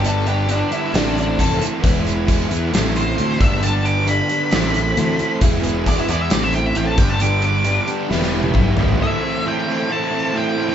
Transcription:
<<
  \new Staff \with { instrumentName = "Lead electric guitar" } { \time 4/4 \key a \minor \tempo 4 = 134 a'8 g'8 d'8 e'8 d'8 d'8 a'8 r8 | r2 r8 c''4 e''8 | a''8 d'''8 b''2. | r4 d''16 e'16 d''16 e''16 d''16 e''16 g''16 e''16 g''16 a''16 g''16 a''16 |
d'''8 d'''4 r2 r8 | e''4 g''4 a''4 g''8. g''16 | }
  \new Staff \with { instrumentName = "Tonewheel organ" } { \time 4/4 \key a \minor r1 | <e' gis' b'>2 <e' a' c''>4. <d' g' b'>8~ | <d' g' b'>2 <e' a' c''>2 | <e' gis' b'>2 <e' a' c''>4. <d' g' b'>8~ |
<d' g' b'>2 <e' g' b'>2 | <e' a' c''>1 | }
  \new Staff \with { instrumentName = "Steel-string acoustic guitar" } { \time 4/4 \key a \minor <g d' g' b'>8 <g d' g' b'>16 <d' g'>16 <g d' g' b'>16 <g' b'>16 <g d' g' b'>8 <a, e a c' a'>16 <a c' e' a'>16 <a c' a'>16 <a c' e' a'>16 <a, e a c' e' a'>8 <a c' e' a'>8 | <e b e' gis' b'>8 <b e' gis' b'>16 <e' gis' b'>16 <e b e' gis' b'>8 <b e' gis' b'>8 <a, e a c' e' c''>16 <a c' e' c''>16 <a c' e'>16 <a c' e' c''>16 <a, e a c' e' c''>8 <g d' g' b'>8 | <g d' g' b'>8 <g d' g' b'>16 <d' g' b'>16 <g d' g' b'>16 <d' g'>16 <g d' g' b'>8 <a, e a c' e' c''>16 <c' e' c''>16 <a c' e' c''>16 <a c' e' c''>16 <a, e a c' e' c''>8 <a c' e' c''>8 | <e b e' gis' b'>8 <b e' gis' b'>16 <e' gis' b'>16 <e b e' gis' b'>16 <e' gis' b'>16 <b e' gis' b'>8 <a, e a c' e' c''>16 <a c' e' c''>16 <a c' e' c''>16 <a c' e' c''>16 <a, e a c' e' c''>8 <g d' g' b'>8 |
<g d' g' b'>8 <g d' g'>16 <d' g' b'>16 <g d' g' b'>16 <d' g' b'>16 <g d' g' b'>8 <e g e' g' b'>16 <e' g' b'>16 <g e' g' b'>16 <e' g' b'>16 <e g e' g' b'>8 <g e' g' b'>8 | r1 | }
  \new Staff \with { instrumentName = "Overdriven electric guitar" } { \time 4/4 \key a \minor <g, d g b d'>8 <g b d'>8 <d g b d'>8 <g b d'>8 <a, e a c' e'>4 <e a c' e'>8 <a c' e'>8 | <e gis b e'>8 <gis b e'>8 <e gis b e'>8 <gis b e'>8 <a, e a c' e'>4 <e a c' e'>8 <g, d g b d'>8 | <g, d g b d'>8 <g b d'>8 <d g b d'>8 <g b d'>8 <a, e a c' e'>4 <e a c' e'>8 <a c' e'>8 | <e gis b e'>8 <gis b e'>8 <e gis b e'>8 <gis b e'>8 <a, e a c' e'>4 <e a c' e'>8 <g, d g b d'>8 |
<g, d g b d'>8 <g b d'>8 <d g b d'>8 <g b d'>8 <e g b e'>4 <e g b e'>8 <g b e'>8 | <a, e a c' e'>8 <a c' e'>8 <e a c' e'>8 <a, e a c' e'>8 <e a c' e'>8 <a c' e'>8 <a, e a c' e'>8 <a c' e'>8 | }
  \new Staff \with { instrumentName = "Fingered electric bass" } { \clef bass \time 4/4 \key a \minor g,,4. r8 a,,4 f,,8 r8 | e,,4. e,8 a,,4 d,8 g,,8~ | g,,4. r8 a,,4 d,8 r8 | e,,4. e,8 a,,4 a,,8 g,,8~ |
g,,4. r8 e,,4 b,,8 a,,8 | r1 | }
  \new DrumStaff \with { instrumentName = "Drums" } \drummode { \time 4/4 hh8 hh8 hh8 hh8 <hh sn>8 hh8 <hh bd>8 hh8 | <hh bd>8 hh8 <hh bd>8 hh8 <hh sn>8 hh8 hh8 <hh bd>8 | hh8 hh8 hh8 hh8 <hh sn>8 hh8 hh8 hh8 | <hh bd>8 hh8 <hh bd>8 hh8 <hh sn>8 hh8 hh8 <hh bd>8 |
hh8 hh8 hh8 hh8 sn16 sn8 tommh16 <bd toml>8 tomfh16 tomfh16 | r4 r4 r4 r4 | }
>>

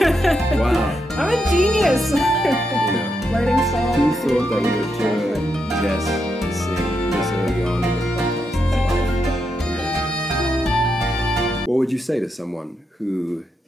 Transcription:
<<
  \new Staff \with { instrumentName = "Mandolin" } { \time 3/4 \key bes \major \tempo 4 = 170 r8 g''4 f''8 ees''4 | f''8 g''8 r4 bes''4 | a''8 g''4 a''8 bes''8 r8 | \tuplet 3/2 { r8 f''8 a''8 } c'''8 bes''8 a''8 bes''8 |
\tuplet 3/2 { c'''8 d'''8 c'''8 } bes''8 bes''4~ bes''16 r16 | r8 ees''4 d''8 c''4 | d''8 ees''8 r4 g''4 | f''8 ees''4 f''8 g''8 r8 |
r8 g''4 f''8 ees''4 | f''8 g''8 r4 bes''4 | a''8 g''4 a''8 bes''8 r8 | }
  \new Staff \with { instrumentName = "Fiddle" } { \time 3/4 \key bes \major c''2~ c''8 r8 | ees''2. | d''2. | c''2. |
bes'2~ bes'8 r8 | bes'2. | a'2. | bes'2. |
c''2~ c''8 r8 | ees''2. | d''2. | }
  \new Staff \with { instrumentName = "Mandolin" } { \time 3/4 \key bes \major r4 <c' f' c'' a''>16 r8. <c' f' c'' a''>16 r8. | r4 <bes g' ees'' g''>16 r8. <bes g' ees'' g''>16 r8. | r4 <bes f' d'' bes''>16 r8. <bes f' d'' bes''>16 r8. | r4 <c' f' c'' a''>16 r8. <c' f' c'' a''>16 r8. |
r4 <bes f' d'' bes''>16 r8. <bes f' d'' bes''>16 r8. | r4 <bes g' ees'' g''>16 r8. <bes g' ees'' g''>16 r8. | r4 <c' f' c'' a''>16 r8. <c' f' c'' a''>16 r8. | r4 <bes f' d'' bes''>16 r8. <bes f' d'' bes''>16 r8. |
r4 <c' f' c'' a''>16 r8. <c' f' c'' a''>16 r8. | r4 <bes g' ees'' g''>16 r8. <bes g' ees'' g''>16 r8. | r4 <bes f' d'' bes''>16 r8. <bes f' d'' bes''>16 r8. | }
  \new Staff \with { instrumentName = "Steel-string acoustic guitar" } { \time 3/4 \key bes \major << { r2. | r4 <g bes ees' g'>4 <g bes ees' g'>8 <ees' g'>8 | r2. | r4 <f a c' f'>8 <c' f'>8 <f a c' f'>4 |
r4 <f bes d' f'>8 <d' f'>8 <f bes d' f'>8 <d' f'>8 | r4 <g bes ees' g'>8 <ees' g'>8 <g bes ees' g'>4 | r4 <f a c' f'>4 <f a c' f'>4 | r4 <f bes d' f'>8 <d' f'>8 <f bes d' f'>8 <d' f'>8 |
r4 <f a c' f'>8 <c' f'>8 <f a c' f'>4 | r2. | r4 <f bes d' f'>4 <f bes d' f'>8 <d' f'>8 | } \\ { f,4 c4 d4 | ees2 r4 | bes,4 a,4 g,4 | f,2 r4 |
bes,2 r4 | ees2 r4 | f,2 r4 | bes,2 r4 |
f,2 r4 | ees4 d4 c4 | bes,2 r4 | } >> }
  \new Staff \with { instrumentName = "Upright bass" } { \clef bass \time 3/4 \key bes \major f,,4 c,4 d,4 | ees,4 d,4 c,4 | bes,,2. | f,,2. |
bes,,2. | ees,2. | f,4 g,,4 a,,4 | bes,,2. |
f,,2. | ees,4 d,4 c,4 | bes,,4 a,,4 g,,4 | }
>>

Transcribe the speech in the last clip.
wow. I'm a genius. You know, Writing songs. who thought that we would hear. Jess sing this early on in the podcast's life? Amazing. What would you say to someone who